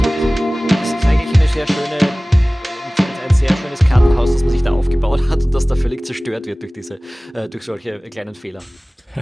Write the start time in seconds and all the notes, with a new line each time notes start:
Already playing: A#3 D#4 F4 G4
0.03 A#3 D#4 G4, ride
0.23 D#1
0.37 ride
0.69 snare, ride
1.02 A#1, ride
1.34 kick, ride
1.52 ride
1.67 snare, open hi-hat
1.85 ride
1.99 snare, ride
2.32 kick, ride
2.64 ride
2.97 snare, ride
3.30 kick, ride
3.48 snare, ride
3.81 kick, ride
3.92 C4, kick
3.96 F1 F4
4.00 G#4